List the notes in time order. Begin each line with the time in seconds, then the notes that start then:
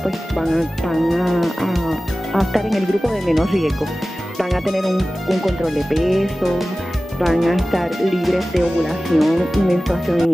Already playing: C#4 D#4 F4 F#4 G#4 A#4
0.00 F5
0.13 muted clean electric guitar stroke, snare
0.29 C#2 C#4 F#4 A#4 F5, kick, closed hi-hat
0.45 F#1 G#5, muted clean electric guitar stroke, open hi-hat
0.62 G#1, muted clean electric guitar stroke, closed hi-hat
0.72 A5
0.78 A#1 C#4 E4 G#4 C5 C#5 E5 A#5, kick, closed hi-hat
0.94 closed hi-hat
1.10 A#1, muted clean electric guitar stroke, closed hi-hat
1.26 C#4 E4 G#4 C5 C#5 E5, snare, closed hi-hat
1.43 A#5, muted slap bass stroke, snare
1.59 A#2 E4 G#4 C#5 E5, closed hi-hat
1.76 kick, closed hi-hat
1.91 A#1, muted clean electric guitar stroke, closed hi-hat
2.08 A1 C#4 E4 G4 B4 F#5, muted clean electric guitar stroke, kick, closed hi-hat
2.24 C#4 E4 G4 B4 E5, closed hi-hat
2.40 B1 F#5, muted clean electric guitar stroke, kick, closed hi-hat
2.57 G5, muted clean electric guitar stroke, closed hi-hat
2.72 muted clean electric guitar stroke, snare
2.88 C#4 G4 B4 E5, closed hi-hat
3.05 F#1 B5, muted clean electric guitar stroke, open hi-hat
3.21 muted clean electric guitar stroke, snare, closed hi-hat
3.36 G#1 B3 D#4 F#4 A#4 B4 D#5 C#6, kick, closed hi-hat
3.53 closed hi-hat
3.70 G#1 G#5, muted clean electric guitar stroke, kick, closed hi-hat
3.86 B3 D#4 F#4 A#4 B4 D#5 A#5, snare, closed hi-hat
4.02 muted clean electric guitar stroke, snare
4.18 G#2 D#4 F#4 B4 D#5, closed hi-hat
4.28 C6
4.35 C#6, muted clean electric guitar stroke, closed hi-hat
4.50 G#1, muted clean electric guitar stroke, kick, closed hi-hat
4.67 D#6, muted clean electric guitar stroke, closed hi-hat
4.83 D#4 F#4 B4 D#5, snare, closed hi-hat
4.99 G#1 B3 D#4 F#4 A4 D#5, kick, closed hi-hat
5.07 A#4
5.15 F5, muted clean electric guitar stroke, closed hi-hat
5.31 muted clean electric guitar stroke, snare
5.47 F#1 D#4 F#4 B4 D#5, kick, closed hi-hat
5.64 F1 G#5, muted clean electric guitar stroke, open hi-hat
5.80 F#1, muted clean electric guitar stroke, snare, closed hi-hat
5.96 F1 B3 D#4 G4 G#4 B4 D#5, kick, closed hi-hat
6.12 snare, closed hi-hat
6.28 F1 D#5, muted clean electric guitar stroke, closed hi-hat
6.45 B3 D#4 G4 G#4 B4 D#5, snare, closed hi-hat
6.61 muted slap bass stroke, snare
6.77 F2 D#4 G#4 B4 D#5, closed hi-hat
6.93 D5, muted clean electric guitar stroke, kick, closed hi-hat
7.09 F1, muted clean electric guitar stroke, closed hi-hat
7.26 A#1 A#3 D4 F4 G#4, muted clean electric guitar stroke, kick, closed hi-hat
7.42 A#3 D4 F4 G#4 D5, snare, closed hi-hat
7.59 D2 F5, muted clean electric guitar stroke, kick, closed hi-hat
7.75 muted clean electric guitar stroke, closed hi-hat
7.91 F5, muted clean electric guitar stroke, snare
8.07 A#3 F4 G#4 D5
8.23 D2, muted clean electric guitar stroke, snare
8.40 muted clean electric guitar stroke, snare
8.56 D#2 F#3 A#3 C#4 F4 F#4 A#4 C#5, kick, crash
8.73 muted clean electric guitar stroke
8.89 A#3 C#4 F4 F#4, muted clean electric guitar stroke, closed hi-hat
9.05 F2 F#3 C#4 F4 A#4, snare, closed hi-hat
9.21 snare
9.37 D#2 F#3 A#3 F4 A#4, muted clean electric guitar stroke, closed hi-hat
9.53 D#3 F#3 A#3 C#4 D#4 F4 F#4 A#4, kick, closed hi-hat
9.70 muted clean electric guitar stroke, closed hi-hat
9.85 D#2 F#3 A#3 F4 A#4 D#5, kick, closed hi-hat
10.02 muted clean electric guitar stroke, snare, closed hi-hat
10.18 F#2 F#3 A#3 C#4 F4 A#4 F#5, closed hi-hat